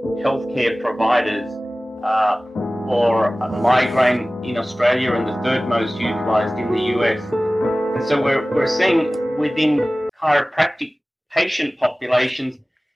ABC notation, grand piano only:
X:1
M:4/4
L:1/8
Q:"Swing 16ths" 1/4=95
K:E
V:1 name="Grand piano"
[A,=CEAe]3 [A,CEAe]4- [A,CEAe] | [G,,F,B,DEG]3 [G,,F,B,DEG]4- [G,,F,B,DEG] | [G,,F,B,DEG]3 [G,,F,B,DEG]4- [G,,F,B,DEG] | [A,=CEAe]3 [A,CEAe]4- [A,CEAe] |]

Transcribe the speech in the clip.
healthcare providers uh, for migraine in Australia and the third most utilized in the US. And so we're, we're seeing within chiropractic patient populations